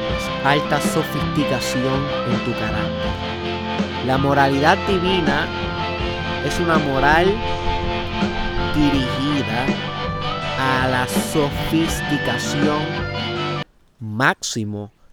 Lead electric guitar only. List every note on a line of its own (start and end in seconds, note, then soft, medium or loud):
0.12 0.29 D5 medium
0.30 0.67 C5 medium
0.65 1.02 E5 medium
1.02 1.38 D5 medium
1.39 1.55 C5 medium
1.56 1.74 C5 medium
1.74 2.09 D5 medium
2.12 2.82 E5 medium
4.52 4.71 F5 medium
4.71 5.09 E5 medium
5.07 5.45 G5 loud
5.44 5.81 F5 medium
5.81 5.99 E5 medium
5.99 6.17 F5 medium
6.16 6.52 G5 medium
6.53 7.24 G5 medium
8.21 8.58 G5 loud
8.57 8.75 F5 loud
8.76 8.96 F5 loud
8.96 9.33 D5 loud
9.33 9.89 B4 medium
9.87 10.23 D5 medium
10.24 10.93 E5 medium
11.89 12.45 A5 loud
12.46 12.96 G5 loud
13.01 13.37 F5 loud
13.37 13.56 E5 medium
13.56 13.63 D5 medium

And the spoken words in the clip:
alta sofisticación en tu carácter. La moralidad divina es una moral dirigida a la sofisticación máximo